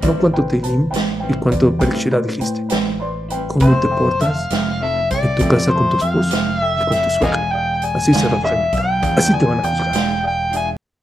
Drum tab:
HH |x-xx-xx-xx-x|x-xx-xx-xx-x|x-xx-xx-xx-x|
SD |---o-----o--|---o-----o-o|---o-----o--|
BD |o----oo-----|o----oo-----|o----oo-----|